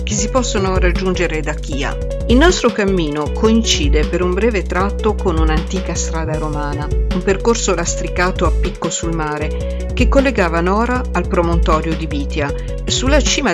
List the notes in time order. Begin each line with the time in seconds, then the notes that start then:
Already playing: B1
0.09 D3
0.18 F#1 B4, closed hi-hat
0.28 closed hi-hat
0.37 F#1 C#5, closed hi-hat
0.47 closed hi-hat
0.57 C#3 F#4, closed hi-hat
0.66 F#1, closed hi-hat
0.76 A4, kick, closed hi-hat
0.95 C#5, snare, closed hi-hat
1.06 closed hi-hat
1.14 F#1 B4, closed hi-hat
1.25 closed hi-hat
1.34 closed hi-hat
1.44 A1, closed hi-hat
1.53 closed hi-hat
1.58 F#1, closed hi-hat
1.63 closed hi-hat
1.68 closed hi-hat
1.72 F#1 C#5, closed hi-hat
1.82 closed hi-hat
1.91 B4, closed hi-hat
2.01 F#1, closed hi-hat
2.10 C#5, closed hi-hat
2.20 A1, closed hi-hat
2.29 A4, kick, open hi-hat
2.49 E1 B4, snare, closed hi-hat
2.59 closed hi-hat
2.68 C#5, snare, closed hi-hat
2.78 closed hi-hat
2.88 F#1 A4, closed hi-hat
2.97 closed hi-hat
3.07 A4, closed hi-hat
3.12 closed hi-hat
3.17 closed hi-hat
3.21 closed hi-hat
3.26 B1 B4, closed hi-hat
3.35 closed hi-hat
3.45 B1 C#5, closed hi-hat
3.55 closed hi-hat
3.64 F#4, closed hi-hat
3.74 B1, closed hi-hat
3.83 A4, kick, closed hi-hat
4.03 B4, snare, closed hi-hat
4.13 closed hi-hat
4.22 B1 A4, closed hi-hat
4.32 closed hi-hat
4.42 closed hi-hat
4.51 closed hi-hat
4.61 closed hi-hat
4.66 closed hi-hat
4.70 closed hi-hat
4.75 closed hi-hat
4.80 B1 B4, closed hi-hat
4.89 closed hi-hat
4.99 A4, closed hi-hat
5.09 B1, closed hi-hat
5.18 B4, closed hi-hat
5.28 B1, closed hi-hat
5.37 A4, kick, closed hi-hat, open hi-hat
5.47 closed hi-hat
5.57 B4, snare, closed hi-hat
5.67 closed hi-hat
5.76 C#5, snare, closed hi-hat
5.86 closed hi-hat
5.95 B1 B4, closed hi-hat
6.05 closed hi-hat
6.15 closed hi-hat
6.24 D3
6.34 F#1 B4, closed hi-hat, crash
6.43 closed hi-hat
6.53 F#1 C#5, closed hi-hat
6.63 closed hi-hat
6.72 C#3 F#4, closed hi-hat
6.82 F#1, closed hi-hat
6.91 A4, kick, closed hi-hat
7.11 C#5, snare, closed hi-hat
7.21 closed hi-hat
7.30 F#1 B4, closed hi-hat
7.40 closed hi-hat
7.49 closed hi-hat
7.59 A1, closed hi-hat
7.69 closed hi-hat
7.73 F#1, closed hi-hat
7.78 closed hi-hat
7.83 closed hi-hat
7.88 F#1 C#5, closed hi-hat
7.97 closed hi-hat
8.07 B4, closed hi-hat
8.16 F#1, closed hi-hat
8.26 C#5, closed hi-hat
8.36 A1, closed hi-hat
8.45 A4, kick, open hi-hat
8.64 E1 B4, snare, closed hi-hat
8.75 closed hi-hat
8.84 C#5, snare, closed hi-hat
8.94 closed hi-hat
9.03 F#1 A4, closed hi-hat
9.13 closed hi-hat
9.22 A4, closed hi-hat
9.27 closed hi-hat
9.32 closed hi-hat
9.37 closed hi-hat
9.41 B1 B4, closed hi-hat
9.51 closed hi-hat
9.60 B1 C#5, closed hi-hat
9.70 closed hi-hat
9.80 F#4, closed hi-hat
9.89 B1, closed hi-hat
9.98 A4, kick, closed hi-hat
10.18 B4, snare, closed hi-hat
10.29 closed hi-hat
10.37 B1 A4, closed hi-hat
10.48 closed hi-hat
10.57 closed hi-hat
10.67 closed hi-hat
10.76 closed hi-hat
10.81 closed hi-hat
10.86 closed hi-hat
10.91 closed hi-hat
10.95 B1 B4, closed hi-hat
11.05 closed hi-hat
11.14 A4, closed hi-hat
11.24 B1, closed hi-hat
11.34 B4, closed hi-hat
11.43 B1, closed hi-hat
11.52 A4, kick, closed hi-hat, open hi-hat
11.63 closed hi-hat
11.72 B4, snare, closed hi-hat
11.83 closed hi-hat
11.91 C#5, snare, closed hi-hat
12.02 closed hi-hat
12.11 B1 B4, closed hi-hat
12.20 closed hi-hat
12.30 closed hi-hat
12.40 D3
12.49 F#1 B4, closed hi-hat
12.59 closed hi-hat
12.68 F#1 C#5, closed hi-hat
12.78 closed hi-hat
12.88 C#3 F#4, closed hi-hat
12.97 F#1, closed hi-hat
13.06 A4, kick, closed hi-hat
13.26 C#5, snare, closed hi-hat
13.36 closed hi-hat